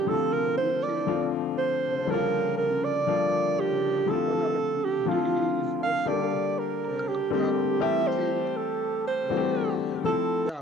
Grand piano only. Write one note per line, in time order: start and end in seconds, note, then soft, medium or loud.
0.00 0.07 D3 medium
0.00 0.07 F3 medium
0.07 0.91 D3 medium
0.07 0.91 F3 medium
0.07 0.92 A3 medium
0.07 0.92 C4 medium
0.07 0.14 E4 medium
0.14 0.95 F4 medium
1.06 1.91 D3 medium
1.06 1.91 F3 medium
1.06 1.92 A3 medium
1.06 1.92 C4 medium
1.06 1.92 F4 medium
2.06 2.91 D3 medium
2.06 2.91 F3 medium
2.06 2.91 G3 medium
2.06 2.92 A#3 medium
2.06 2.14 E4 medium
2.14 2.95 F4 medium
3.07 3.91 D3 medium
3.07 3.91 F3 medium
3.07 3.91 G3 medium
3.07 3.91 A#3 medium
3.07 3.92 F4 medium
4.06 4.90 D3 medium
4.06 4.91 F3 medium
4.06 4.91 A3 medium
4.06 4.91 C4 medium
4.06 4.13 E4 medium
4.13 4.94 F4 medium
5.06 5.90 D3 medium
5.06 5.91 F3 medium
5.06 5.91 A3 medium
5.06 5.91 C4 medium
5.06 5.13 E4 medium
5.13 5.94 F4 medium
6.05 6.90 D3 medium
6.05 6.90 G3 medium
6.05 6.90 A#3 medium
6.05 6.91 G4 medium
7.30 7.80 D3 medium
7.30 7.79 G3 medium
7.30 7.79 A3 medium
7.30 7.81 A#3 medium
7.30 7.80 C4 medium
7.80 8.64 E3 medium
7.80 8.64 G3 medium
7.80 8.65 A3 medium
7.80 8.65 C4 medium
7.80 8.65 G4 loud
9.30 9.93 E3 medium
9.30 9.93 G3 medium
9.30 9.94 A3 medium
9.30 9.94 C4 medium
9.30 9.37 F#4 medium
9.37 9.97 G4 medium
10.04 10.49 F3 medium
10.04 10.49 A3 medium
10.04 10.49 C4 medium
10.04 10.49 E4 medium
10.04 10.49 A4 medium